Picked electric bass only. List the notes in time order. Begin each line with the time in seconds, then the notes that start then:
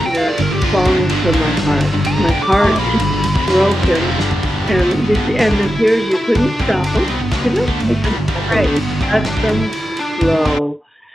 0.39 G1
0.50 G1
0.62 G1
0.74 G1
0.86 F1
0.98 G1
1.10 G1
1.21 G1
1.33 A#1
1.58 G1
1.69 G1
1.93 G1
2.05 G1
2.17 G1
2.28 G1
2.41 muted picked electric bass stroke
2.64 F1
2.76 A#1
3.00 G1
3.12 G1
3.24 G1
3.35 F1
3.48 F1
3.83 F2
3.95 F1
4.19 G1
4.43 G1
4.68 G1
4.79 D2
4.91 G1
5.04 G1
5.15 G1
5.28 G1
5.40 G1
5.51 C2
5.63 G1
6.35 G1
6.48 muted picked electric bass stroke
6.60 G1
6.71 G1
6.95 C2
7.19 G1
7.32 C#2
7.44 G1
7.68 D2
7.80 G1
8.04 C2
8.16 G1
8.28 G1
8.52 G1
8.64 D2
8.76 G1
8.89 G1
9.00 G1
9.12 G1
9.24 G1
9.37 C2
9.49 G1
10.21 G1
10.45 G1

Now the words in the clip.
are falling from my heart. My heart is broken, and the and the tears you couldn't stop them. You know, you just had to right. let them flow.